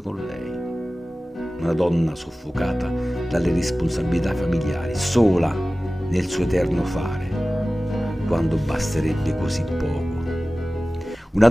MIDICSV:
0, 0, Header, 1, 3, 480
1, 0, Start_track
1, 0, Key_signature, 5, "major"
1, 0, Tempo, 594648
1, 131, Time_signature, 4, 2, 24, 8
1, 8999, End_track
2, 0, Start_track
2, 0, Title_t, "Steel-string acoustic guitar"
2, 0, Program_c, 0, 25
2, 127, Note_on_c, 0, 47, 62
2, 135, Note_on_c, 0, 54, 55
2, 141, Note_on_c, 0, 59, 56
2, 149, Note_on_c, 0, 63, 58
2, 153, Note_on_c, 0, 66, 65
2, 1080, Note_off_c, 0, 54, 0
2, 1083, Note_on_c, 0, 54, 50
2, 1085, Note_off_c, 0, 59, 0
2, 1088, Note_on_c, 0, 59, 57
2, 1091, Note_off_c, 0, 47, 0
2, 1092, Note_off_c, 0, 63, 0
2, 1094, Note_off_c, 0, 66, 0
2, 1095, Note_on_c, 0, 63, 59
2, 1098, Note_on_c, 0, 66, 59
2, 1323, Note_off_c, 0, 66, 0
2, 1328, Note_off_c, 0, 63, 0
2, 1329, Note_off_c, 0, 54, 0
2, 1331, Note_off_c, 0, 59, 0
2, 1333, Note_on_c, 0, 66, 49
2, 1337, Note_on_c, 0, 63, 40
2, 1344, Note_on_c, 0, 59, 39
2, 2054, Note_off_c, 0, 59, 0
2, 2055, Note_on_c, 0, 47, 66
2, 2057, Note_off_c, 0, 66, 0
2, 2057, Note_on_c, 0, 54, 73
2, 2058, Note_on_c, 0, 59, 80
2, 2059, Note_off_c, 0, 63, 0
2, 2060, Note_on_c, 0, 66, 79
2, 2062, Note_on_c, 0, 63, 77
2, 2289, Note_off_c, 0, 54, 0
2, 2295, Note_off_c, 0, 47, 0
2, 2296, Note_off_c, 0, 59, 0
2, 2297, Note_off_c, 0, 66, 0
2, 2298, Note_on_c, 0, 54, 58
2, 2299, Note_off_c, 0, 63, 0
2, 2307, Note_on_c, 0, 59, 57
2, 2307, Note_on_c, 0, 63, 64
2, 2313, Note_on_c, 0, 66, 68
2, 2529, Note_off_c, 0, 54, 0
2, 2529, Note_off_c, 0, 59, 0
2, 2534, Note_on_c, 0, 47, 73
2, 2535, Note_off_c, 0, 63, 0
2, 2538, Note_off_c, 0, 66, 0
2, 2539, Note_on_c, 0, 54, 72
2, 2539, Note_on_c, 0, 59, 74
2, 2545, Note_on_c, 0, 63, 94
2, 2548, Note_on_c, 0, 66, 89
2, 2658, Note_off_c, 0, 66, 0
2, 2660, Note_off_c, 0, 63, 0
2, 2667, Note_off_c, 0, 47, 0
2, 2668, Note_on_c, 0, 66, 55
2, 2669, Note_off_c, 0, 54, 0
2, 2669, Note_off_c, 0, 59, 0
2, 2670, Note_on_c, 0, 63, 53
2, 2680, Note_on_c, 0, 59, 41
2, 2768, Note_off_c, 0, 59, 0
2, 2771, Note_off_c, 0, 63, 0
2, 2773, Note_on_c, 0, 54, 59
2, 2775, Note_off_c, 0, 66, 0
2, 2777, Note_on_c, 0, 59, 67
2, 2780, Note_on_c, 0, 63, 67
2, 2787, Note_on_c, 0, 66, 77
2, 2887, Note_off_c, 0, 66, 0
2, 2896, Note_off_c, 0, 63, 0
2, 2897, Note_on_c, 0, 66, 54
2, 2902, Note_off_c, 0, 59, 0
2, 2905, Note_on_c, 0, 63, 52
2, 2906, Note_off_c, 0, 54, 0
2, 2912, Note_on_c, 0, 59, 43
2, 3128, Note_off_c, 0, 66, 0
2, 3137, Note_off_c, 0, 63, 0
2, 3137, Note_on_c, 0, 66, 56
2, 3146, Note_off_c, 0, 59, 0
2, 3147, Note_on_c, 0, 63, 43
2, 3156, Note_on_c, 0, 59, 43
2, 3245, Note_off_c, 0, 59, 0
2, 3245, Note_off_c, 0, 63, 0
2, 3246, Note_on_c, 0, 54, 68
2, 3250, Note_off_c, 0, 66, 0
2, 3254, Note_on_c, 0, 59, 71
2, 3255, Note_on_c, 0, 63, 71
2, 3260, Note_on_c, 0, 66, 77
2, 3373, Note_off_c, 0, 66, 0
2, 3380, Note_off_c, 0, 63, 0
2, 3382, Note_off_c, 0, 54, 0
2, 3383, Note_on_c, 0, 66, 58
2, 3387, Note_off_c, 0, 59, 0
2, 3390, Note_on_c, 0, 63, 51
2, 3395, Note_on_c, 0, 59, 51
2, 3491, Note_off_c, 0, 59, 0
2, 3493, Note_off_c, 0, 63, 0
2, 3493, Note_off_c, 0, 66, 0
2, 3493, Note_on_c, 0, 47, 74
2, 3494, Note_on_c, 0, 54, 74
2, 3500, Note_on_c, 0, 59, 76
2, 3503, Note_on_c, 0, 63, 82
2, 3505, Note_on_c, 0, 66, 82
2, 3729, Note_off_c, 0, 54, 0
2, 3731, Note_off_c, 0, 59, 0
2, 3734, Note_off_c, 0, 47, 0
2, 3738, Note_on_c, 0, 54, 62
2, 3739, Note_off_c, 0, 63, 0
2, 3740, Note_off_c, 0, 66, 0
2, 3741, Note_on_c, 0, 59, 62
2, 3748, Note_on_c, 0, 63, 67
2, 3754, Note_on_c, 0, 66, 68
2, 3864, Note_off_c, 0, 66, 0
2, 3868, Note_off_c, 0, 54, 0
2, 3870, Note_off_c, 0, 59, 0
2, 3873, Note_off_c, 0, 63, 0
2, 3874, Note_on_c, 0, 66, 56
2, 3883, Note_on_c, 0, 63, 49
2, 3888, Note_on_c, 0, 59, 43
2, 3978, Note_off_c, 0, 66, 0
2, 3982, Note_on_c, 0, 42, 74
2, 3983, Note_off_c, 0, 63, 0
2, 3985, Note_off_c, 0, 59, 0
2, 3987, Note_on_c, 0, 54, 80
2, 3989, Note_on_c, 0, 49, 83
2, 3989, Note_on_c, 0, 58, 90
2, 3991, Note_on_c, 0, 61, 81
2, 3994, Note_on_c, 0, 66, 82
2, 4217, Note_off_c, 0, 54, 0
2, 4218, Note_off_c, 0, 42, 0
2, 4221, Note_off_c, 0, 49, 0
2, 4221, Note_off_c, 0, 58, 0
2, 4223, Note_off_c, 0, 61, 0
2, 4224, Note_off_c, 0, 66, 0
2, 4227, Note_on_c, 0, 54, 59
2, 4230, Note_on_c, 0, 58, 54
2, 4238, Note_on_c, 0, 61, 64
2, 4243, Note_on_c, 0, 66, 67
2, 4455, Note_off_c, 0, 54, 0
2, 4457, Note_off_c, 0, 58, 0
2, 4459, Note_off_c, 0, 66, 0
2, 4459, Note_on_c, 0, 42, 78
2, 4459, Note_on_c, 0, 49, 79
2, 4461, Note_off_c, 0, 61, 0
2, 4465, Note_on_c, 0, 54, 82
2, 4466, Note_on_c, 0, 58, 91
2, 4469, Note_on_c, 0, 66, 95
2, 4471, Note_on_c, 0, 61, 88
2, 4589, Note_off_c, 0, 42, 0
2, 4589, Note_off_c, 0, 49, 0
2, 4590, Note_off_c, 0, 66, 0
2, 4591, Note_off_c, 0, 54, 0
2, 4592, Note_off_c, 0, 58, 0
2, 4594, Note_off_c, 0, 61, 0
2, 4599, Note_on_c, 0, 66, 50
2, 4608, Note_on_c, 0, 61, 51
2, 4615, Note_on_c, 0, 58, 49
2, 4616, Note_on_c, 0, 54, 53
2, 4696, Note_off_c, 0, 54, 0
2, 4700, Note_off_c, 0, 58, 0
2, 4701, Note_off_c, 0, 66, 0
2, 4705, Note_off_c, 0, 61, 0
2, 4706, Note_on_c, 0, 54, 56
2, 4709, Note_on_c, 0, 58, 65
2, 4715, Note_on_c, 0, 61, 67
2, 4721, Note_on_c, 0, 66, 74
2, 4827, Note_off_c, 0, 66, 0
2, 4832, Note_off_c, 0, 54, 0
2, 4834, Note_off_c, 0, 58, 0
2, 4834, Note_off_c, 0, 61, 0
2, 4837, Note_on_c, 0, 66, 55
2, 4844, Note_on_c, 0, 61, 51
2, 4849, Note_on_c, 0, 58, 46
2, 4852, Note_on_c, 0, 54, 44
2, 5063, Note_off_c, 0, 66, 0
2, 5073, Note_off_c, 0, 61, 0
2, 5073, Note_on_c, 0, 66, 55
2, 5077, Note_off_c, 0, 58, 0
2, 5079, Note_off_c, 0, 54, 0
2, 5082, Note_on_c, 0, 61, 52
2, 5088, Note_on_c, 0, 58, 42
2, 5093, Note_on_c, 0, 54, 46
2, 5171, Note_off_c, 0, 54, 0
2, 5177, Note_off_c, 0, 66, 0
2, 5179, Note_off_c, 0, 58, 0
2, 5181, Note_on_c, 0, 54, 65
2, 5182, Note_off_c, 0, 61, 0
2, 5189, Note_on_c, 0, 58, 66
2, 5195, Note_on_c, 0, 61, 72
2, 5201, Note_on_c, 0, 66, 68
2, 5303, Note_off_c, 0, 66, 0
2, 5309, Note_off_c, 0, 54, 0
2, 5313, Note_off_c, 0, 58, 0
2, 5313, Note_off_c, 0, 61, 0
2, 5313, Note_on_c, 0, 66, 61
2, 5322, Note_on_c, 0, 61, 56
2, 5326, Note_on_c, 0, 54, 48
2, 5327, Note_on_c, 0, 58, 53
2, 5417, Note_off_c, 0, 66, 0
2, 5422, Note_off_c, 0, 61, 0
2, 5423, Note_off_c, 0, 54, 0
2, 5424, Note_off_c, 0, 58, 0
2, 5430, Note_on_c, 0, 42, 75
2, 5433, Note_on_c, 0, 49, 77
2, 5435, Note_on_c, 0, 54, 73
2, 5435, Note_on_c, 0, 58, 83
2, 5437, Note_on_c, 0, 61, 88
2, 5439, Note_on_c, 0, 66, 78
2, 5644, Note_off_c, 0, 54, 0
2, 5649, Note_off_c, 0, 58, 0
2, 5653, Note_on_c, 0, 54, 71
2, 5655, Note_off_c, 0, 61, 0
2, 5658, Note_off_c, 0, 66, 0
2, 5659, Note_on_c, 0, 58, 67
2, 5662, Note_off_c, 0, 42, 0
2, 5663, Note_off_c, 0, 49, 0
2, 5665, Note_on_c, 0, 61, 71
2, 5668, Note_on_c, 0, 66, 77
2, 5893, Note_off_c, 0, 54, 0
2, 5896, Note_off_c, 0, 58, 0
2, 5897, Note_on_c, 0, 44, 76
2, 5899, Note_off_c, 0, 61, 0
2, 5899, Note_on_c, 0, 56, 84
2, 5900, Note_off_c, 0, 66, 0
2, 5902, Note_on_c, 0, 51, 73
2, 5904, Note_on_c, 0, 59, 86
2, 5905, Note_on_c, 0, 63, 86
2, 5908, Note_on_c, 0, 70, 85
2, 6124, Note_off_c, 0, 56, 0
2, 6133, Note_on_c, 0, 56, 63
2, 6135, Note_off_c, 0, 44, 0
2, 6136, Note_off_c, 0, 59, 0
2, 6137, Note_off_c, 0, 51, 0
2, 6139, Note_off_c, 0, 63, 0
2, 6140, Note_off_c, 0, 70, 0
2, 6146, Note_on_c, 0, 59, 60
2, 6150, Note_on_c, 0, 63, 68
2, 6155, Note_on_c, 0, 70, 65
2, 6364, Note_off_c, 0, 56, 0
2, 6364, Note_off_c, 0, 63, 0
2, 6366, Note_on_c, 0, 44, 82
2, 6368, Note_off_c, 0, 59, 0
2, 6369, Note_off_c, 0, 70, 0
2, 6371, Note_on_c, 0, 51, 83
2, 6374, Note_on_c, 0, 56, 82
2, 6374, Note_on_c, 0, 63, 84
2, 6378, Note_on_c, 0, 59, 82
2, 6379, Note_on_c, 0, 70, 93
2, 6491, Note_off_c, 0, 70, 0
2, 6499, Note_off_c, 0, 63, 0
2, 6500, Note_off_c, 0, 59, 0
2, 6501, Note_off_c, 0, 44, 0
2, 6501, Note_on_c, 0, 70, 53
2, 6504, Note_off_c, 0, 51, 0
2, 6505, Note_off_c, 0, 56, 0
2, 6509, Note_on_c, 0, 63, 52
2, 6510, Note_on_c, 0, 59, 50
2, 6514, Note_on_c, 0, 56, 41
2, 6599, Note_off_c, 0, 56, 0
2, 6602, Note_off_c, 0, 59, 0
2, 6609, Note_off_c, 0, 63, 0
2, 6609, Note_on_c, 0, 56, 62
2, 6611, Note_off_c, 0, 70, 0
2, 6612, Note_on_c, 0, 59, 66
2, 6618, Note_on_c, 0, 63, 70
2, 6623, Note_on_c, 0, 70, 72
2, 6726, Note_off_c, 0, 70, 0
2, 6732, Note_off_c, 0, 63, 0
2, 6736, Note_on_c, 0, 70, 51
2, 6738, Note_off_c, 0, 59, 0
2, 6742, Note_on_c, 0, 63, 55
2, 6743, Note_off_c, 0, 56, 0
2, 6748, Note_on_c, 0, 59, 49
2, 6756, Note_on_c, 0, 56, 49
2, 6980, Note_off_c, 0, 70, 0
2, 6983, Note_off_c, 0, 63, 0
2, 6986, Note_off_c, 0, 59, 0
2, 6988, Note_on_c, 0, 70, 64
2, 6990, Note_off_c, 0, 56, 0
2, 6992, Note_on_c, 0, 63, 47
2, 6999, Note_on_c, 0, 56, 48
2, 7000, Note_on_c, 0, 59, 55
2, 7078, Note_off_c, 0, 56, 0
2, 7083, Note_off_c, 0, 59, 0
2, 7087, Note_off_c, 0, 63, 0
2, 7087, Note_on_c, 0, 56, 69
2, 7093, Note_on_c, 0, 59, 65
2, 7094, Note_off_c, 0, 70, 0
2, 7097, Note_on_c, 0, 63, 67
2, 7104, Note_on_c, 0, 70, 78
2, 7215, Note_off_c, 0, 70, 0
2, 7222, Note_off_c, 0, 56, 0
2, 7222, Note_off_c, 0, 63, 0
2, 7224, Note_off_c, 0, 59, 0
2, 7225, Note_on_c, 0, 70, 63
2, 7232, Note_on_c, 0, 63, 58
2, 7237, Note_on_c, 0, 59, 54
2, 7241, Note_on_c, 0, 56, 51
2, 7319, Note_off_c, 0, 56, 0
2, 7323, Note_off_c, 0, 59, 0
2, 7323, Note_off_c, 0, 63, 0
2, 7327, Note_on_c, 0, 44, 81
2, 7329, Note_on_c, 0, 56, 86
2, 7330, Note_off_c, 0, 70, 0
2, 7330, Note_on_c, 0, 51, 72
2, 7333, Note_on_c, 0, 59, 79
2, 7333, Note_on_c, 0, 63, 75
2, 7340, Note_on_c, 0, 70, 82
2, 7562, Note_off_c, 0, 56, 0
2, 7565, Note_off_c, 0, 59, 0
2, 7569, Note_off_c, 0, 44, 0
2, 7571, Note_off_c, 0, 51, 0
2, 7571, Note_on_c, 0, 56, 60
2, 7572, Note_off_c, 0, 63, 0
2, 7575, Note_on_c, 0, 59, 65
2, 7576, Note_off_c, 0, 70, 0
2, 7585, Note_on_c, 0, 63, 63
2, 7591, Note_on_c, 0, 70, 71
2, 7803, Note_off_c, 0, 59, 0
2, 7805, Note_off_c, 0, 56, 0
2, 7808, Note_on_c, 0, 52, 80
2, 7811, Note_off_c, 0, 63, 0
2, 7813, Note_on_c, 0, 59, 87
2, 7814, Note_off_c, 0, 70, 0
2, 7814, Note_on_c, 0, 64, 89
2, 7817, Note_on_c, 0, 68, 97
2, 8030, Note_off_c, 0, 52, 0
2, 8033, Note_off_c, 0, 59, 0
2, 8039, Note_off_c, 0, 64, 0
2, 8039, Note_on_c, 0, 52, 59
2, 8043, Note_off_c, 0, 68, 0
2, 8043, Note_on_c, 0, 59, 58
2, 8049, Note_on_c, 0, 64, 65
2, 8053, Note_on_c, 0, 68, 61
2, 8268, Note_off_c, 0, 52, 0
2, 8269, Note_off_c, 0, 59, 0
2, 8277, Note_off_c, 0, 64, 0
2, 8277, Note_on_c, 0, 52, 83
2, 8279, Note_on_c, 0, 59, 82
2, 8284, Note_off_c, 0, 68, 0
2, 8286, Note_on_c, 0, 64, 86
2, 8293, Note_on_c, 0, 68, 95
2, 8406, Note_off_c, 0, 68, 0
2, 8414, Note_off_c, 0, 64, 0
2, 8415, Note_on_c, 0, 68, 54
2, 8416, Note_off_c, 0, 52, 0
2, 8417, Note_off_c, 0, 59, 0
2, 8423, Note_on_c, 0, 64, 48
2, 8428, Note_on_c, 0, 59, 51
2, 8520, Note_off_c, 0, 59, 0
2, 8525, Note_off_c, 0, 64, 0
2, 8527, Note_off_c, 0, 68, 0
2, 8527, Note_on_c, 0, 52, 67
2, 8530, Note_on_c, 0, 59, 61
2, 8535, Note_on_c, 0, 64, 62
2, 8536, Note_on_c, 0, 68, 68
2, 8650, Note_off_c, 0, 68, 0
2, 8659, Note_on_c, 0, 68, 53
2, 8661, Note_off_c, 0, 52, 0
2, 8661, Note_off_c, 0, 64, 0
2, 8663, Note_off_c, 0, 59, 0
2, 8671, Note_on_c, 0, 64, 46
2, 8675, Note_on_c, 0, 59, 44
2, 8895, Note_off_c, 0, 68, 0
2, 8902, Note_off_c, 0, 64, 0
2, 8904, Note_on_c, 0, 68, 53
2, 8909, Note_off_c, 0, 59, 0
2, 8912, Note_on_c, 0, 64, 46
2, 8917, Note_on_c, 0, 59, 40
2, 8999, Note_off_c, 0, 59, 0
2, 8999, Note_off_c, 0, 64, 0
2, 8999, Note_off_c, 0, 68, 0
2, 8999, End_track
3, 0, Start_track
3, 0, Title_t, "Fingered electric bass"
3, 0, Program_c, 1, 33
3, 2056, Note_on_c, 1, 35, 107
3, 2743, Note_off_c, 1, 35, 0
3, 2780, Note_on_c, 1, 35, 85
3, 3225, Note_off_c, 1, 35, 0
3, 3260, Note_on_c, 1, 35, 86
3, 3705, Note_off_c, 1, 35, 0
3, 3738, Note_on_c, 1, 28, 78
3, 3957, Note_off_c, 1, 28, 0
3, 3987, Note_on_c, 1, 30, 95
3, 4323, Note_off_c, 1, 30, 0
3, 4350, Note_on_c, 1, 30, 80
3, 5035, Note_off_c, 1, 30, 0
3, 5177, Note_on_c, 1, 34, 85
3, 5623, Note_off_c, 1, 34, 0
3, 5653, Note_on_c, 1, 30, 86
3, 5874, Note_off_c, 1, 30, 0
3, 5897, Note_on_c, 1, 32, 98
3, 6582, Note_off_c, 1, 32, 0
3, 6611, Note_on_c, 1, 32, 92
3, 7059, Note_off_c, 1, 32, 0
3, 7093, Note_on_c, 1, 32, 93
3, 7540, Note_off_c, 1, 32, 0
3, 7571, Note_on_c, 1, 30, 84
3, 7792, Note_off_c, 1, 30, 0
3, 7811, Note_on_c, 1, 28, 90
3, 8153, Note_off_c, 1, 28, 0
3, 8183, Note_on_c, 1, 28, 80
3, 8871, Note_off_c, 1, 28, 0
3, 8999, End_track
0, 0, End_of_file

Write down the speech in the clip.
con lei. Una donna soffocata dalle responsabilità familiari, sola nel suo eterno fare, quando basterebbe così poco. Una